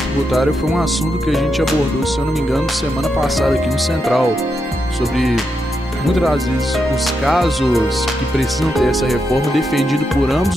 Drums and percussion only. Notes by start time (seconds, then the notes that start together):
0.00 clap, cabasa
0.19 cabasa
0.34 cabasa
0.53 cabasa
0.67 kick, cabasa
0.87 cabasa
1.01 cabasa
1.20 cabasa
1.34 high bongo, cabasa
1.54 cabasa
1.68 clap, cabasa
1.88 cabasa
2.02 kick, cabasa
2.35 high bongo, cabasa
2.55 cabasa
2.70 clap, cabasa
2.89 cabasa
3.03 cabasa
3.23 high bongo, cabasa
3.37 kick, cabasa
3.57 cabasa
3.71 cabasa
3.90 cabasa
4.04 high bongo, cabasa
4.24 cabasa
4.38 cabasa
4.57 cabasa
4.72 kick, cabasa
5.05 kick, high bongo, cabasa
5.25 cabasa
5.39 clap, cabasa
5.58 cabasa
5.73 cabasa
5.92 high bongo, cabasa
6.06 kick, cabasa
6.26 cabasa
6.40 cabasa
6.60 cabasa
6.74 high bongo, cabasa
6.93 cabasa
7.07 clap, cabasa
7.27 cabasa
7.41 kick, cabasa
7.75 high bongo, cabasa
7.94 cabasa
8.09 clap, cabasa
8.28 cabasa
8.42 cabasa
8.62 high bongo, cabasa
8.76 kick, cabasa
8.95 cabasa
9.10 cabasa
9.29 cabasa
9.44 high bongo, cabasa
9.63 cabasa
9.77 cabasa
9.97 cabasa
10.11 kick, cross-stick, cabasa
10.31 cross-stick, cabasa
10.45 kick, high bongo, cabasa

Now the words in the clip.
tributária foi um assunto que a gente abordou, se eu não me engano, semana passada aqui no Central, sobre muitas das vezes os casos que precisam ter essa reforma defendido por ambos